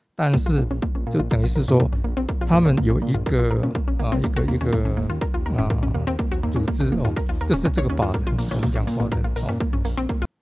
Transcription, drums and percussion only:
0.34 kick
0.82 kick
1.31 kick
1.68 mid tom
1.80 kick
1.93 mid tom
2.29 kick
2.53 mid tom
2.77 kick
3.15 mid tom
3.26 kick
3.75 kick
4.24 kick
4.73 kick
5.21 kick
5.58 mid tom
5.70 kick
5.83 mid tom
6.19 kick
6.43 mid tom
6.68 kick
7.05 mid tom
7.17 kick
7.65 kick
8.14 kick, shaker
8.38 open hi-hat, shaker
8.51 shaker
8.63 kick, shaker
8.87 open hi-hat, shaker
9.00 shaker
9.11 kick, shaker
9.36 open hi-hat, shaker
9.48 mid tom, shaker
9.60 kick, shaker
9.73 mid tom
9.85 open hi-hat, shaker
9.97 shaker
10.09 kick, shaker

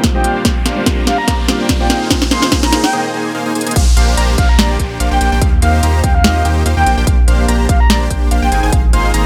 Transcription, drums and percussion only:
0.04 kick, snare, closed hi-hat
0.24 closed hi-hat
0.45 kick, snare, closed hi-hat
0.66 snare, closed hi-hat
0.86 kick, snare, closed hi-hat
1.07 snare, closed hi-hat
1.28 kick, snare, closed hi-hat
1.48 snare, closed hi-hat
1.69 kick, snare, closed hi-hat
1.90 snare, closed hi-hat
2.10 kick, snare, closed hi-hat
2.22 snare
2.31 snare, closed hi-hat
2.42 snare
2.52 kick, snare, closed hi-hat
2.63 snare
2.73 snare, closed hi-hat
2.84 snare
3.55 closed hi-hat
3.61 closed hi-hat
3.67 closed hi-hat
3.71 closed hi-hat
3.76 kick, closed hi-hat, crash
3.97 closed hi-hat
4.17 closed hi-hat
4.38 kick, closed hi-hat
4.59 snare, closed hi-hat
4.79 kick, closed hi-hat
5.00 closed hi-hat
5.21 closed hi-hat
5.42 kick, closed hi-hat
5.62 closed hi-hat
5.83 closed hi-hat
6.04 kick, closed hi-hat
6.24 snare, closed hi-hat
6.45 closed hi-hat
6.66 closed hi-hat
6.86 closed hi-hat
7.07 kick, closed hi-hat
7.28 closed hi-hat
7.48 closed hi-hat
7.69 kick, closed hi-hat
7.90 snare, closed hi-hat
8.10 kick, closed hi-hat
8.31 closed hi-hat
8.52 closed hi-hat
8.72 kick, closed hi-hat
8.93 closed hi-hat
9.14 closed hi-hat

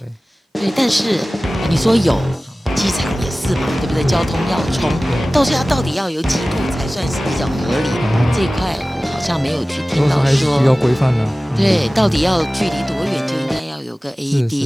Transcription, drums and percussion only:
0.55 snare
0.67 snare
0.78 snare
0.89 snare
0.99 snare
1.12 snare
1.22 snare
1.34 snare
1.44 kick, open hi-hat
1.55 kick
1.66 kick
1.77 kick
1.87 snare, open hi-hat
2.10 kick
2.33 open hi-hat
2.66 kick
2.77 snare, open hi-hat
2.88 kick
3.00 kick
3.11 kick
3.22 kick, open hi-hat
3.45 kick
3.56 kick
3.67 snare, open hi-hat
3.78 kick
3.90 kick
4.01 kick
4.12 kick, open hi-hat
4.23 kick
4.35 kick
4.57 snare, open hi-hat
4.68 kick
4.79 kick
4.90 kick
5.02 kick, open hi-hat
5.13 kick
5.24 kick
5.35 kick
5.46 snare, open hi-hat
5.69 kick
5.91 open hi-hat
6.24 kick
6.34 snare, open hi-hat
6.46 kick
6.58 kick
6.69 kick
6.80 kick, open hi-hat
7.02 kick
7.14 kick
7.25 snare, open hi-hat
7.36 kick
7.47 kick
7.71 snare
7.92 high tom
8.14 mid tom
8.24 mid tom
8.36 floor tom
8.46 floor tom
8.58 kick, open hi-hat
9.03 snare, open hi-hat
9.47 open hi-hat
9.91 snare, open hi-hat
10.37 open hi-hat
10.81 snare, open hi-hat
11.26 open hi-hat
11.70 snare, open hi-hat
12.15 kick, open hi-hat
12.60 snare, open hi-hat
13.05 open hi-hat
13.50 snare, open hi-hat

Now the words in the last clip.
对但是呃，你说有，好，机场也是嘛，对不对？交通要冲对，到现在到底要有几步才算是比较合理？啊，这一块我好像没有去听到说，需要规范了。嗯对，到底嗯要距离多远就应该要有个 AED。